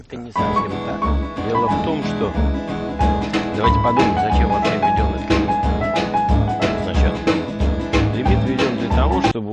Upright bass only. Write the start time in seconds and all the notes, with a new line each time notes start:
0.37 E1
0.57 muted upright bass stroke
0.70 B1
0.90 D2
1.03 C#2
1.23 muted upright bass stroke
1.36 B1
1.56 C#2
1.69 E1
2.02 B1
2.22 D2
2.34 C#2
2.55 muted upright bass stroke
2.67 B1
2.87 C#2
3.00 E1
3.20 muted upright bass stroke
3.33 B1
3.53 B1
3.66 G#1
3.98 E1
4.19 muted upright bass stroke
4.32 B1
4.52 muted upright bass stroke
4.64 B1
4.85 A1
4.97 E1
5.18 muted upright bass stroke
5.30 E1
5.50 muted upright bass stroke
5.63 E1
5.83 muted upright bass stroke
5.96 B1
6.16 B1
6.29 G#1
6.49 muted upright bass stroke
6.62 E1
6.82 muted upright bass stroke
6.94 B1
7.14 muted upright bass stroke
7.27 B1
7.48 A1
7.60 E1
7.80 muted upright bass stroke
7.93 G#1
8.13 muted upright bass stroke
8.26 A1
8.46 muted upright bass stroke
8.58 E2
8.79 E2
8.91 C#2
9.24 A1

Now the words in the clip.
-то? Это не совсем так. Дело в том, что... Давайте подумаем, зачем вообще введен этот лимит. Сначала. Ну, Лимит введен для того, чтобы